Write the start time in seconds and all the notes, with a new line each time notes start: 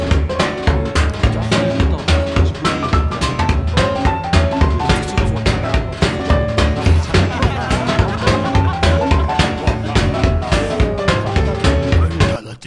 Already playing: A4
0.01 C#4 E4, snare
0.06 snare
0.11 D2 D3, kick, snare
0.29 C5, snare
0.35 B1 D3 A3 C#5, snare, hi-hat pedal
0.40 D4 F#4 D5
0.57 D4 F#4, muted upright bass stroke, snare
0.62 snare
0.67 C#2 C#3 A4, kick, snare
0.85 A4, muted upright bass stroke, snare
0.95 D2 G#2, snare, hi-hat pedal
1.13 muted upright bass stroke, snare
1.19 snare
1.23 A1 A2, kick, snare
1.41 muted upright bass stroke, snare
1.51 C#2 E3 A3 C#4 E4, snare, hi-hat pedal
1.69 C#4 E4, muted upright bass stroke, snare
1.75 snare
1.80 D2 E2, kick, snare
1.98 snare
2.08 D#2 E3 A3 C#4 E4, snare, hi-hat pedal
2.26 muted upright bass stroke, snare
2.31 snare
2.36 E2, kick, snare
2.54 muted upright bass stroke, snare
2.64 B1 D3 G#3 B3 E4 E6, snare, hi-hat pedal
2.82 B3 E4 D6, muted upright bass stroke, snare
2.88 snare
2.93 D2 B2 E6, kick, snare
3.11 D6, snare
3.21 B1 D3 G#3 B3 E4 C6, snare, hi-hat pedal
3.39 B3 E4 A5, floor tom
3.49 C#2 A2, kick, snare
3.67 muted upright bass stroke, snare
3.73 G#2 E3 B4, kick, snare, hi-hat pedal
3.78 A3 C#4 E4 C5
3.95 C#4 E4 G5, muted upright bass stroke, snare
4.00 snare
4.05 E2 F#2 A5, kick, snare
4.23 G5, muted upright bass stroke, snare
4.33 E2 E3 A3 C#4 E4 E5, kick, snare, hi-hat pedal
4.51 C#4 E4 A5, muted upright bass stroke, snare
4.56 snare
4.61 D2 D3 C6, kick, snare
4.70 snare
4.79 F#5 A5, snare
4.85 snare
4.89 A1 D3 A3 D4 F#4, kick, snare, hi-hat pedal
5.07 D4 F#4, muted upright bass stroke, snare
5.17 F#1 A2, kick, snare
5.36 snare
5.45 G#1 D3 A3 D4 F#4, kick, snare, hi-hat pedal
5.59 F#4 D#5
5.64 D4 E5, muted upright bass stroke, snare
5.69 snare
5.74 A1 D3, kick, snare
5.92 muted upright bass stroke, snare
5.97 snare
6.01 B1 D3 A3 D4 F#4 D5, kick, snare, hi-hat pedal
6.19 D4 F#4 D5, muted upright bass stroke, snare
6.25 A2, snare
6.30 C#2 D5, kick, snare
6.48 muted upright bass stroke, snare
6.57 D2 D3 A3 D4 F#4, kick, snare, hi-hat pedal
6.76 D4 F#4, snare
6.81 snare
6.86 E2, kick, snare
6.95 snare
7.04 muted upright bass stroke, snare
7.09 snare
7.14 F#2 D3 G#3 B3 E4, kick, snare, hi-hat pedal
7.32 B3 E4, muted upright bass stroke, snare
7.42 G#2 B2, kick, snare
7.60 muted upright bass stroke, snare
7.69 B2 D3 G#3 B3 E4, kick, snare, hi-hat pedal
7.84 E4 D#5
7.88 B3 E5, muted upright bass stroke, snare
7.99 A2, kick, snare
8.08 snare
8.16 muted upright bass stroke, snare
8.22 B4, snare
8.26 G#2 E3 A3 C#4 E4 C5, kick, snare, hi-hat pedal
8.44 C#4 E4 G5, muted upright bass stroke, snare
8.54 E2 F#2 A5, kick, snare
8.73 G5, muted upright bass stroke, snare
8.83 E2 E3 A3 C#4 E4 E5, kick, snare, hi-hat pedal
9.01 C#4 E4 A5, muted upright bass stroke, snare
9.06 snare
9.11 D2 D3 C6, kick, snare
9.28 F#5 A5, muted upright bass stroke, snare
9.34 snare
9.39 B1 D3 A3 D4 F#4, kick, snare, hi-hat pedal
9.57 D4 F#4, muted upright bass stroke, snare
9.67 A2, kick, snare
9.86 snare
9.95 F#1 D3 A3 D4 F#4, kick, snare, hi-hat pedal
10.09 D#5
10.14 D4 F#4 E5, snare
10.19 snare
10.23 E1 E2 E5, kick, snare
10.42 D#5, snare
10.47 snare
10.52 G#1 D3 G#3 B3 E4 D5, kick, snare, hi-hat pedal
10.70 B3 E4 E5, muted upright bass stroke, snare
10.80 A1 F#2 D#5, kick, snare
10.97 D5, muted upright bass stroke, snare
11.08 B1 G#2 C5, kick, snare, hi-hat pedal
11.26 G4, muted upright bass stroke, snare
11.31 snare
11.36 C#2 A2 A4, kick, snare
11.45 snare
11.54 G4, muted upright bass stroke, snare
11.59 snare
11.64 D2 E3 A3 C#4 E4 A4, kick, snare, hi-hat pedal
11.82 C#4 E4, muted upright bass stroke, snare
11.87 snare
11.92 E2, kick, snare
12.10 muted upright bass stroke, snare
12.20 G#2 E3 A3 C#4 E4, kick, snare, hi-hat pedal